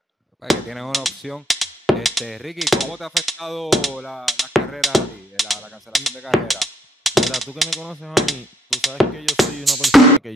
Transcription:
0.50 kick, closed hi-hat
0.95 closed hi-hat
1.06 closed hi-hat
1.50 closed hi-hat
1.61 closed hi-hat
1.89 kick
2.06 closed hi-hat
2.17 closed hi-hat
2.61 closed hi-hat
2.67 closed hi-hat
2.72 kick, closed hi-hat
2.81 closed hi-hat
3.17 closed hi-hat
3.28 closed hi-hat
3.72 kick, closed hi-hat
3.84 closed hi-hat
4.28 closed hi-hat
4.39 closed hi-hat
4.56 kick
4.84 closed hi-hat
4.95 kick, closed hi-hat
5.39 closed hi-hat
5.51 closed hi-hat
5.95 closed hi-hat
6.06 closed hi-hat
6.34 kick
6.50 closed hi-hat
6.62 closed hi-hat
7.06 closed hi-hat
7.17 kick, closed hi-hat
7.23 closed hi-hat
7.27 closed hi-hat
7.34 closed hi-hat
7.36 closed hi-hat
7.41 closed hi-hat
7.62 closed hi-hat
7.73 closed hi-hat
8.17 kick, closed hi-hat
8.28 closed hi-hat
8.73 closed hi-hat
8.84 closed hi-hat
9.00 kick
9.28 closed hi-hat
9.39 kick, closed hi-hat, shaker
9.67 shaker
9.84 closed hi-hat, shaker
9.95 snare, closed hi-hat, shaker

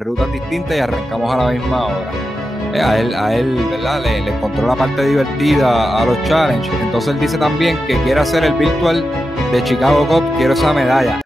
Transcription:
0.17 C#2 C#3 C#4 B4 C#5, taiko
0.42 C#2 C#3 B4 C#5 E5
0.66 C#2 C#3 B4 E5 G#5
0.90 C#2 C#3 B4 C#5
1.13 B3 G#4
1.39 C#2 C#3 B4 E5 G#5
1.62 C#2 C#3 A3 F#4 B4 C#5
1.87 C#2 C#3 B4 C#5 E5
2.11 C#2 C#3 G#3 B4 C#5
2.35 C#2 C#3 B4 C#5 E5
2.59 C#2 C#3 E4 B4 E5 G#5
2.84 C#2 C#3 B4 C#5
3.07 C#4
3.32 C#2 C#3 B4 E5 G#5
3.55 C#2 C#3 E4 B4 C#5
3.81 C#2 C#3 B4 C#5 E5
4.04 C#2 C#3 C#4 A4 C#5, taiko
4.28 C#2 C#3 A4 C#5 E5
4.53 C#2 C#3 F#4 A4 E5 F#5
4.77 C#2 C#3 A4 C#5
5.01 A3
5.24 C#2 C#3 A4 E5 F#5
5.49 C#2 C#3 G#3 A4 C#5
5.73 C#2 C#3 A4 C#5 E5
5.97 C#2 C#3 F#3 A4 C#5
6.22 C#2 C#3 A4 C#5 E5
6.45 C#2 C#3 F#4 A4 E5 F#5
6.70 C#2 C#3 A4 C#5
6.95 A3 E4
7.19 C#2 C#3 A4 E5 F#5
7.44 C#2 C#3 C#4 A4 C#5
7.68 C#2 C#3 A4 C#5 E5
7.92 C#2 C#3 E4 G#4 B4 C#5, taiko
8.16 C#2 C#3 B4 C#5 E5
8.39 C#2 C#3 F#4 B4 E5 G#5
8.65 C#2 C#3 B4 C#5, taiko
8.90 C#4 E4
9.13 C#2 C#3 B4 E5 G#5
9.37 C#2 C#3 B3 G#4 B4 C#5
9.61 C#2 C#3 B4 C#5 E5
9.85 C#2 C#3 E4 B4 C#5
10.10 C#2 C#3 B4 C#5 E5
10.33 C#2 C#3 G#4 B4 E5 G#5
10.58 C#2 C#3 B4 C#5
10.83 C#4
11.06 C#2 C#3 B4 E5 G#5

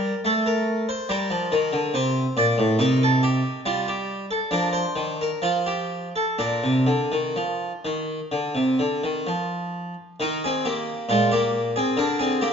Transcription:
Already playing: G3 A#4
0.25 A3 A4
0.46 A#4
0.89 C5
1.09 G3 G4 A#4
1.30 F3
1.52 D#3 A#4
1.72 D3
1.94 C3 C5
2.37 A#2 D5
2.58 A2
2.79 C3 D#4 A#4
3.03 A4
3.23 G4
3.66 G3 F4
3.88 G4
4.31 A4
4.51 F3 D4 A#4
4.73 C5
4.96 D#3
5.21 A#4
5.42 F3 F4
5.66 G4
6.16 A4
6.38 A#2 D4 A#4
6.64 C3
6.87 D3
7.12 D#3
7.36 F3
7.85 D#3
8.32 D3
8.55 C3
8.79 D3
9.04 D#3
9.27 F3
10.20 D#3 D#4 A#4
10.44 C4 G#4
10.65 A#3 G4
11.09 A#2 G#3 F4
11.31 A#3 G4
11.76 C4 G#4
11.97 D3 D4 A#4
12.19 C4 G#4
12.41 A#3 G4

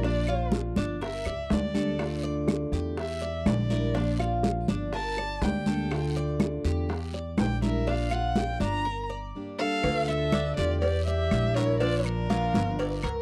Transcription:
Already playing: A#1
0.02 F3 A#3 D4 F4 D5, high bongo, high conga, long guiro
0.27 F4, high bongo, high conga, claves
0.52 high bongo, high conga, short guiro
0.76 G1 D4, high bongo, high conga, short guiro
1.01 A#4 E5, muted steel-string acoustic guitar stroke, high bongo, high conga, long guiro
1.25 C#2 D5, high bongo, high conga, claves
1.50 D2 G3 A#3 D4 G4 D5, high bongo, low bongo, high conga, short guiro
1.74 G3 A#3 D4 G4 A4, high conga, short guiro
1.98 D3 A3 D4 F4, high bongo, high conga, long guiro, claves
2.23 D5, high conga
2.48 high bongo, high conga, short guiro, claves
2.72 E2 G4, high bongo, high conga, short guiro
2.97 E5, muted steel-string acoustic guitar stroke, high bongo, high conga, long guiro
3.21 D5, high bongo, high conga
3.46 A#1 D3 G3 D4 E4 D5, high bongo, low bongo, high conga, short guiro, claves
3.70 G3 D4 E4 A#4, high bongo, high conga, short guiro
3.95 F3 A#3 D4 F4, high bongo, high conga, long guiro
4.19 F4, high bongo, high conga, claves
4.43 high bongo, high conga, short guiro
4.68 G1 D4, high bongo, high conga, short guiro
4.93 A#4 A5, muted steel-string acoustic guitar stroke, high bongo, high conga, long guiro
5.17 D5, high bongo, high conga, claves
5.42 D2 G3 A#3 D4 G4 G5, high bongo, low bongo, high conga, short guiro
5.66 G3 A#3 D4 G4 A4, high conga, short guiro
5.91 D3 A3 D4 F4, high bongo, high conga, long guiro, claves
6.15 D5, high conga
6.40 high bongo, high conga, short guiro, claves
6.64 E2 G4, high bongo, high conga, short guiro
6.89 muted steel-string acoustic guitar stroke, high bongo, high conga, long guiro
7.13 D5, high bongo, high conga
7.37 A#1 D3 G3 D4 E4 G5, high bongo, low bongo, high conga, short guiro, claves
7.62 G3 D4 E4 A#4 E5, high bongo, high conga, short guiro
7.87 F3 A#3 D4 F4 F5, high bongo, high conga, long guiro
8.11 F4 F#5, high bongo, high conga, claves
8.36 G5, high bongo, high conga, short guiro
8.60 G1 D4 A#5, high bongo, high conga, short guiro
8.85 A#4, muted steel-string acoustic guitar stroke
9.10 D5
9.35 G3 A#3 D4 G4
9.59 G3 A#3 D4 G4 A4 F5
9.83 D2 D3 A3 D4 F4, cowbell, high conga, long guiro, claves
10.08 A4 E5, high conga
10.32 A3 D4 F4, cowbell, high conga, short guiro, claves
10.57 E2 F4 G4 D5, high conga, short guiro
10.81 G4 D5, muted steel-string acoustic guitar stroke, cowbell, high conga, long guiro
11.06 G4 D5 E5, high conga
11.31 A#1 D3 G3 D4 E4, cowbell, high conga, short guiro, claves
11.55 G3 D4 E4 A#4 C#5, cowbell, short guiro
11.79 F3 A#3 D4 F4 D5, cowbell, high conga, long guiro
11.99 E4 C#5
12.05 D4 A#4, high conga, claves
12.29 F3 A#3 D4 F4, cowbell, high conga, short guiro
12.54 G1, cowbell, high conga, short guiro
12.79 D5, muted steel-string acoustic guitar stroke, cowbell, high conga, long guiro
13.03 C#2 A#4, cowbell, high conga, claves

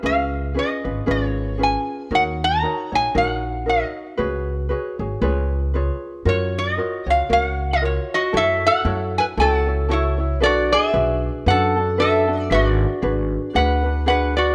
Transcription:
0.03 C#2 C#4 F4 G#4 B4 F5
0.54 C#4 F4 G#4 B4
0.59 D#5
0.84 G#1 C#4 F4 B4
1.06 G#1 C#4 F4 G#4 B4
1.11 C#5
1.58 C#4 F4 G#4 B4
1.63 G#5
2.11 D#2 D#4 F#4 A#4 C#5
2.15 F#5
2.44 A#5
2.62 D#4 F#4 A#4 C#5
2.92 A#1 D#4 F#4 C#5 G#5
3.15 A#1 D#4 F#4 A#4 C#5 F#5
3.66 D#4 F#4 A#4 C#5 D#5
4.17 C#2 F#4 G#4 B4 C#5
4.69 F#4 G#4 B4 C#5
4.99 G#1 F#4 G#4 C#5
5.22 C#2 F4 G#4 B4 C#5
5.74 F4 G#4 B4 C#5
6.25 F#2 F4 F#4 A#4 C#5
6.58 D#5
6.77 F4 F#4 A#4 C#5
7.06 C#2 F4 F#4 C#5 F5
7.29 C#2 F#4 A#4 C#5 F5
7.44 F#5
7.73 D#5
7.82 F4 F#4 A#4 C#5
8.14 F#4 D#5
8.33 F#2 E4 F#4 A4 C#5
8.37 A4 E5
8.67 A4 F#5
8.84 F#2 E4 F#4 A4 C#5
9.18 B4 G#5
9.37 C#2 E4 F#4 A4 C#5 F#5
9.41 A4
9.66 E4 F#4 C#5
9.89 E4 F#4 A4 C#5
9.93 E4
10.18 E4 F#4 C#5
10.40 B1 D4 F#4 A4 B4 D5
10.46 F#4
10.72 G#4 E5
10.93 B1 D4 F#4 B4
11.46 F#2 D4 F#4 A4 B4 F#5
11.50 A4
11.76 D4 F#4 A4
11.98 D4 F#4 A4 B4 E5
12.27 D4 F#4 A4
12.42 D5
12.50 G#1 D4 F#4 G#4 B4 D5
12.54 F#4
13.02 G#1 D4 F#4 G#4 B4
13.54 D2 D4 F#4 G#4 B4 F#5
13.83 D4 F#4 B4
14.06 D4 F#4 G#4 B4 F#5
14.36 D4 F#4 B4 D5

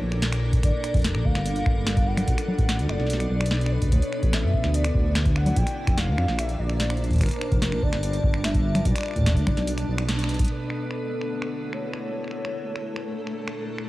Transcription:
Already playing: A#2 A#3 D4 A4 A#4 C#5 D5
0.02 A#1
0.12 finger snap
0.22 snare, closed hi-hat
0.32 finger snap, closed hi-hat
0.53 kick, closed hi-hat
0.63 G1 G3 D5, finger snap, kick, closed hi-hat
0.84 finger snap, closed hi-hat
0.94 F1, kick, closed hi-hat
0.97 closed hi-hat
0.99 closed hi-hat
1.02 snare, closed hi-hat
1.04 closed hi-hat
1.15 A#1, finger snap
1.25 D2 F5, kick
1.35 G1, finger snap, snare
1.46 closed hi-hat
1.56 closed hi-hat
1.66 G1, finger snap, kick
1.87 finger snap, snare, closed hi-hat
1.97 kick, closed hi-hat
2.07 F#5
2.17 finger snap, closed hi-hat, low conga
2.28 B1 B2, kick, closed hi-hat
2.38 finger snap, closed hi-hat
2.48 low conga
2.58 A1 B3, kick, closed hi-hat
2.69 finger snap, snare, closed hi-hat
2.79 D2, closed hi-hat
2.89 F#1 D5, finger snap
3.00 B1 B4, snare
3.06 snare, closed hi-hat
3.13 snare
3.20 finger snap, closed hi-hat
3.30 B1
3.41 finger snap
3.46 closed hi-hat
3.51 snare
3.61 closed hi-hat
3.66 finger snap
3.71 B4
3.82 F#1, kick, closed hi-hat
3.89 D2 D3, kick, closed hi-hat
3.92 C#5, kick
3.95 kick
4.02 closed hi-hat
4.13 finger snap
4.23 A1, kick, closed hi-hat
4.33 E5, finger snap, snare, closed hi-hat
4.43 F#2
4.50 A1 E4, kick
4.64 D2, finger snap, snare
4.74 D5, closed hi-hat
4.85 finger snap, closed hi-hat
4.95 D2, kick
5.15 finger snap, snare, closed hi-hat
5.26 kick, closed hi-hat
5.36 F#5, finger snap
5.46 closed hi-hat, low conga
5.56 A#1 A#2 G5, kick, closed hi-hat
5.67 A#3, finger snap, closed hi-hat
5.87 F1, finger snap, kick, closed hi-hat
5.98 F5, snare, closed hi-hat
6.08 D2 D4
6.18 F2 C5, finger snap
6.28 A#1 A5, snare
6.39 E5, finger snap, closed hi-hat
6.49 closed hi-hat
6.59 A#1 D5
6.70 finger snap
6.80 snare, closed hi-hat
6.90 finger snap, closed hi-hat
6.97 closed hi-hat
7.04 closed hi-hat
7.11 kick, closed hi-hat
7.13 kick, closed hi-hat
7.16 kick, closed hi-hat
7.18 G1, kick, closed hi-hat
7.21 G3 A#4, finger snap, kick, closed hi-hat
7.23 finger snap, closed hi-hat
7.26 finger snap, closed hi-hat
7.29 finger snap, closed hi-hat
7.31 finger snap, closed hi-hat
7.34 finger snap
7.36 finger snap
7.39 finger snap
7.41 finger snap
7.46 A#4
7.52 F1, kick, closed hi-hat
7.58 F4, snare, closed hi-hat
7.72 A#1, finger snap
7.82 D2 D5, kick
7.93 G1, finger snap, snare
8.03 closed hi-hat
8.13 closed hi-hat
8.24 G1, kick
8.34 finger snap
8.44 E5, finger snap, snare, closed hi-hat
8.54 kick, closed hi-hat
8.75 finger snap, closed hi-hat, low conga
8.85 B1 B2 D5, kick, closed hi-hat
8.96 finger snap, closed hi-hat
8.98 finger snap
9.01 finger snap
9.03 finger snap
9.06 finger snap
9.08 finger snap
9.11 B3, finger snap
9.13 A1, finger snap, kick, closed hi-hat
9.19 kick
9.21 kick
9.24 kick
9.26 finger snap, kick, snare, closed hi-hat
9.29 kick
9.31 kick
9.34 D2, kick, closed hi-hat
9.47 F#1, finger snap, kick, low conga
9.57 B1 B4, snare, closed hi-hat
9.67 closed hi-hat
9.78 finger snap, closed hi-hat
9.88 B1
9.98 finger snap
10.09 snare, closed hi-hat
10.19 closed hi-hat
10.24 finger snap
10.29 closed hi-hat
10.34 closed hi-hat
10.39 kick, closed hi-hat
10.41 closed hi-hat
10.45 closed hi-hat
10.48 D3 A3 A4, closed hi-hat
10.70 finger snap
10.80 A3
10.91 finger snap
11.10 E4
11.22 finger snap
11.42 finger snap
11.73 C#5, finger snap
11.93 finger snap
12.14 A#2
12.24 finger snap
12.28 finger snap
12.31 finger snap
12.39 A3
12.45 finger snap
12.76 finger snap
12.88 D4 A4
12.96 finger snap
13.27 finger snap
13.48 finger snap
13.78 finger snap

